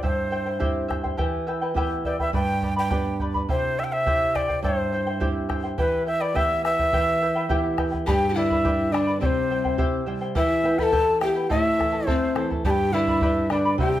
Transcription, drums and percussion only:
0, 0, Header, 1, 2, 480
1, 0, Start_track
1, 0, Tempo, 573066
1, 26, Time_signature, 2, 2, 24, 8
1, 11726, End_track
2, 0, Start_track
2, 0, Title_t, "Bombo"
2, 33, Note_on_c, 9, 43, 68
2, 116, Note_off_c, 9, 43, 0
2, 516, Note_on_c, 9, 43, 70
2, 600, Note_off_c, 9, 43, 0
2, 759, Note_on_c, 9, 37, 48
2, 759, Note_on_c, 9, 43, 52
2, 843, Note_off_c, 9, 37, 0
2, 843, Note_off_c, 9, 43, 0
2, 879, Note_on_c, 9, 43, 50
2, 963, Note_off_c, 9, 43, 0
2, 997, Note_on_c, 9, 43, 68
2, 1081, Note_off_c, 9, 43, 0
2, 1472, Note_on_c, 9, 43, 65
2, 1556, Note_off_c, 9, 43, 0
2, 1716, Note_on_c, 9, 43, 49
2, 1799, Note_off_c, 9, 43, 0
2, 1838, Note_on_c, 9, 43, 48
2, 1922, Note_off_c, 9, 43, 0
2, 1958, Note_on_c, 9, 43, 71
2, 2041, Note_off_c, 9, 43, 0
2, 2199, Note_on_c, 9, 43, 45
2, 2282, Note_off_c, 9, 43, 0
2, 2437, Note_on_c, 9, 43, 62
2, 2520, Note_off_c, 9, 43, 0
2, 2677, Note_on_c, 9, 43, 54
2, 2761, Note_off_c, 9, 43, 0
2, 2799, Note_on_c, 9, 43, 50
2, 2883, Note_off_c, 9, 43, 0
2, 2923, Note_on_c, 9, 43, 65
2, 3007, Note_off_c, 9, 43, 0
2, 3407, Note_on_c, 9, 43, 68
2, 3491, Note_off_c, 9, 43, 0
2, 3649, Note_on_c, 9, 37, 50
2, 3649, Note_on_c, 9, 43, 48
2, 3733, Note_off_c, 9, 37, 0
2, 3733, Note_off_c, 9, 43, 0
2, 3768, Note_on_c, 9, 43, 49
2, 3851, Note_off_c, 9, 43, 0
2, 3887, Note_on_c, 9, 43, 64
2, 3970, Note_off_c, 9, 43, 0
2, 4369, Note_on_c, 9, 43, 68
2, 4453, Note_off_c, 9, 43, 0
2, 4604, Note_on_c, 9, 37, 50
2, 4604, Note_on_c, 9, 43, 54
2, 4688, Note_off_c, 9, 37, 0
2, 4688, Note_off_c, 9, 43, 0
2, 4846, Note_on_c, 9, 43, 67
2, 4930, Note_off_c, 9, 43, 0
2, 5330, Note_on_c, 9, 43, 67
2, 5413, Note_off_c, 9, 43, 0
2, 5570, Note_on_c, 9, 37, 53
2, 5653, Note_off_c, 9, 37, 0
2, 5689, Note_on_c, 9, 43, 57
2, 5773, Note_off_c, 9, 43, 0
2, 5808, Note_on_c, 9, 43, 71
2, 5892, Note_off_c, 9, 43, 0
2, 6282, Note_on_c, 9, 43, 71
2, 6366, Note_off_c, 9, 43, 0
2, 6518, Note_on_c, 9, 37, 50
2, 6518, Note_on_c, 9, 43, 56
2, 6601, Note_off_c, 9, 37, 0
2, 6601, Note_off_c, 9, 43, 0
2, 6649, Note_on_c, 9, 43, 49
2, 6733, Note_off_c, 9, 43, 0
2, 6767, Note_on_c, 9, 43, 77
2, 6851, Note_off_c, 9, 43, 0
2, 7128, Note_on_c, 9, 43, 53
2, 7212, Note_off_c, 9, 43, 0
2, 7248, Note_on_c, 9, 43, 69
2, 7331, Note_off_c, 9, 43, 0
2, 7491, Note_on_c, 9, 37, 58
2, 7575, Note_off_c, 9, 37, 0
2, 7731, Note_on_c, 9, 43, 74
2, 7815, Note_off_c, 9, 43, 0
2, 8086, Note_on_c, 9, 43, 51
2, 8170, Note_off_c, 9, 43, 0
2, 8198, Note_on_c, 9, 43, 69
2, 8281, Note_off_c, 9, 43, 0
2, 8674, Note_on_c, 9, 43, 74
2, 8758, Note_off_c, 9, 43, 0
2, 9034, Note_on_c, 9, 43, 45
2, 9118, Note_off_c, 9, 43, 0
2, 9154, Note_on_c, 9, 43, 68
2, 9238, Note_off_c, 9, 43, 0
2, 9393, Note_on_c, 9, 37, 52
2, 9477, Note_off_c, 9, 37, 0
2, 9639, Note_on_c, 9, 43, 63
2, 9723, Note_off_c, 9, 43, 0
2, 9888, Note_on_c, 9, 37, 48
2, 9888, Note_on_c, 9, 43, 49
2, 9972, Note_off_c, 9, 37, 0
2, 9972, Note_off_c, 9, 43, 0
2, 10118, Note_on_c, 9, 43, 70
2, 10202, Note_off_c, 9, 43, 0
2, 10352, Note_on_c, 9, 37, 54
2, 10436, Note_off_c, 9, 37, 0
2, 10483, Note_on_c, 9, 43, 53
2, 10567, Note_off_c, 9, 43, 0
2, 10590, Note_on_c, 9, 43, 74
2, 10674, Note_off_c, 9, 43, 0
2, 10951, Note_on_c, 9, 43, 51
2, 11035, Note_off_c, 9, 43, 0
2, 11069, Note_on_c, 9, 43, 76
2, 11153, Note_off_c, 9, 43, 0
2, 11308, Note_on_c, 9, 37, 53
2, 11392, Note_off_c, 9, 37, 0
2, 11547, Note_on_c, 9, 43, 65
2, 11631, Note_off_c, 9, 43, 0
2, 11726, End_track
0, 0, End_of_file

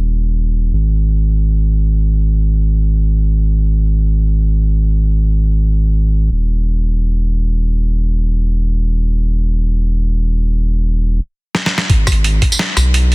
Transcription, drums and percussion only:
0, 0, Header, 1, 2, 480
1, 0, Start_track
1, 0, Key_signature, 5, "minor"
1, 0, Tempo, 500000
1, 12617, End_track
2, 0, Start_track
2, 0, Title_t, "Drums"
2, 11085, Note_on_c, 9, 38, 58
2, 11181, Note_off_c, 9, 38, 0
2, 11196, Note_on_c, 9, 38, 75
2, 11292, Note_off_c, 9, 38, 0
2, 11307, Note_on_c, 9, 38, 88
2, 11403, Note_off_c, 9, 38, 0
2, 11420, Note_on_c, 9, 36, 118
2, 11420, Note_on_c, 9, 42, 88
2, 11516, Note_off_c, 9, 36, 0
2, 11516, Note_off_c, 9, 42, 0
2, 11587, Note_on_c, 9, 37, 52
2, 11587, Note_on_c, 9, 42, 51
2, 11587, Note_on_c, 9, 54, 64
2, 11588, Note_on_c, 9, 36, 105
2, 11635, Note_off_c, 9, 42, 0
2, 11635, Note_on_c, 9, 42, 64
2, 11683, Note_off_c, 9, 37, 0
2, 11683, Note_off_c, 9, 54, 0
2, 11684, Note_off_c, 9, 36, 0
2, 11731, Note_off_c, 9, 42, 0
2, 11754, Note_on_c, 9, 42, 79
2, 11850, Note_off_c, 9, 42, 0
2, 11923, Note_on_c, 9, 36, 62
2, 11923, Note_on_c, 9, 42, 69
2, 12019, Note_off_c, 9, 36, 0
2, 12019, Note_off_c, 9, 42, 0
2, 12019, Note_on_c, 9, 54, 66
2, 12089, Note_on_c, 9, 38, 116
2, 12089, Note_on_c, 9, 42, 81
2, 12115, Note_off_c, 9, 54, 0
2, 12185, Note_off_c, 9, 38, 0
2, 12185, Note_off_c, 9, 42, 0
2, 12257, Note_on_c, 9, 37, 55
2, 12257, Note_on_c, 9, 42, 70
2, 12257, Note_on_c, 9, 54, 65
2, 12353, Note_off_c, 9, 37, 0
2, 12353, Note_off_c, 9, 42, 0
2, 12353, Note_off_c, 9, 54, 0
2, 12424, Note_on_c, 9, 42, 81
2, 12520, Note_off_c, 9, 42, 0
2, 12617, End_track
0, 0, End_of_file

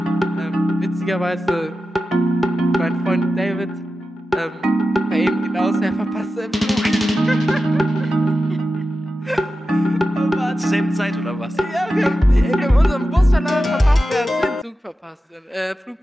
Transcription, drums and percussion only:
0, 0, Header, 1, 2, 480
1, 0, Start_track
1, 0, Tempo, 631579
1, 1606, Time_signature, 4, 2, 24, 8
1, 11108, End_track
2, 0, Start_track
2, 0, Title_t, "Drums"
2, 164, Note_on_c, 9, 37, 88
2, 240, Note_off_c, 9, 37, 0
2, 1126, Note_on_c, 9, 37, 85
2, 1202, Note_off_c, 9, 37, 0
2, 1485, Note_on_c, 9, 37, 83
2, 1561, Note_off_c, 9, 37, 0
2, 1846, Note_on_c, 9, 37, 81
2, 1922, Note_off_c, 9, 37, 0
2, 2085, Note_on_c, 9, 37, 88
2, 2161, Note_off_c, 9, 37, 0
2, 3286, Note_on_c, 9, 37, 91
2, 3362, Note_off_c, 9, 37, 0
2, 3767, Note_on_c, 9, 37, 80
2, 3843, Note_off_c, 9, 37, 0
2, 4005, Note_on_c, 9, 37, 92
2, 4081, Note_off_c, 9, 37, 0
2, 4966, Note_on_c, 9, 38, 49
2, 5026, Note_off_c, 9, 38, 0
2, 5026, Note_on_c, 9, 38, 51
2, 5086, Note_off_c, 9, 38, 0
2, 5086, Note_on_c, 9, 38, 65
2, 5146, Note_off_c, 9, 38, 0
2, 5146, Note_on_c, 9, 38, 62
2, 5206, Note_off_c, 9, 38, 0
2, 5206, Note_on_c, 9, 38, 81
2, 5267, Note_off_c, 9, 38, 0
2, 5267, Note_on_c, 9, 38, 70
2, 5327, Note_off_c, 9, 38, 0
2, 5327, Note_on_c, 9, 38, 90
2, 5386, Note_off_c, 9, 38, 0
2, 5386, Note_on_c, 9, 38, 79
2, 5462, Note_off_c, 9, 38, 0
2, 5687, Note_on_c, 9, 37, 85
2, 5763, Note_off_c, 9, 37, 0
2, 5926, Note_on_c, 9, 37, 92
2, 6002, Note_off_c, 9, 37, 0
2, 7127, Note_on_c, 9, 37, 93
2, 7203, Note_off_c, 9, 37, 0
2, 7607, Note_on_c, 9, 37, 80
2, 7683, Note_off_c, 9, 37, 0
2, 7845, Note_on_c, 9, 37, 88
2, 7921, Note_off_c, 9, 37, 0
2, 8806, Note_on_c, 9, 37, 85
2, 8882, Note_off_c, 9, 37, 0
2, 9165, Note_on_c, 9, 37, 85
2, 9241, Note_off_c, 9, 37, 0
2, 9285, Note_on_c, 9, 36, 107
2, 9361, Note_off_c, 9, 36, 0
2, 9525, Note_on_c, 9, 37, 79
2, 9601, Note_off_c, 9, 37, 0
2, 9647, Note_on_c, 9, 36, 89
2, 9723, Note_off_c, 9, 36, 0
2, 9763, Note_on_c, 9, 37, 90
2, 9839, Note_off_c, 9, 37, 0
2, 10003, Note_on_c, 9, 36, 93
2, 10079, Note_off_c, 9, 36, 0
2, 10484, Note_on_c, 9, 36, 98
2, 10560, Note_off_c, 9, 36, 0
2, 10966, Note_on_c, 9, 37, 94
2, 11042, Note_off_c, 9, 37, 0
2, 11108, End_track
0, 0, End_of_file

